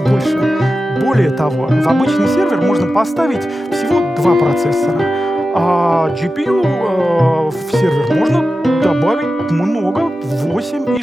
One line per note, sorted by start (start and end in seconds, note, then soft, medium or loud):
0.00 0.41 G3 soft
0.00 0.61 E4 soft
0.05 0.56 C3 medium
0.05 0.23 C4 medium
0.25 0.41 D#4 medium
0.41 2.05 G3 soft
0.41 0.60 D#4 medium
0.60 1.11 C3 medium
0.60 2.25 G4 medium
0.96 1.13 C4 soft
1.13 1.65 C3 medium
1.13 1.49 C4 soft
1.50 1.69 C4 soft
1.68 2.20 C3 medium
1.68 1.89 D#4 medium
1.89 2.06 C4 medium
2.05 2.24 G3 soft
2.05 3.70 D4 medium
2.23 2.75 G2 medium
2.23 2.61 B3 soft
2.61 3.16 B3 soft
2.79 3.30 G2 medium
3.16 4.25 B3 soft
3.34 3.85 G2 medium
3.34 3.71 G4 soft
3.71 4.43 D4 soft
3.71 3.90 G4 medium
3.91 4.41 G2 medium
3.91 4.24 F4 medium
4.25 4.43 B3 soft
4.25 4.99 F4 medium
4.46 4.96 G2 medium
4.46 6.44 B3 soft
4.46 4.81 D4 soft
4.82 5.36 D4 soft
4.99 5.51 G2 medium
4.99 6.63 G4 medium
5.38 5.55 D4 soft
5.56 6.06 G2 medium
5.56 5.91 D4 soft
5.92 6.63 D4 soft
6.09 6.60 G2 medium
6.46 6.62 B3 soft
6.63 7.15 C3 medium
6.63 8.09 G3 soft
6.63 6.99 G4 soft
7.00 7.55 G4 soft
7.19 7.70 C3 medium
7.55 7.73 G4 soft
7.73 8.25 C3 medium
7.73 8.10 A#4 medium
8.10 8.64 G3 soft
8.10 8.66 D#4 medium
8.29 8.80 C3 medium
8.65 8.82 E3 soft
8.65 8.84 C4 medium
8.82 9.36 G2 medium
8.82 10.29 D4 medium
9.22 10.86 B3 soft
9.39 9.91 G2 medium
9.95 10.46 G2 medium
9.95 10.98 G4 soft
10.30 10.98 D4 soft
10.50 10.98 G2 medium
10.87 10.98 B3 soft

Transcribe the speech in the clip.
больше. Более того, в обычный сервер можно поставить всего два процессора, а GPU э, в сервер можно добавить много, 8 и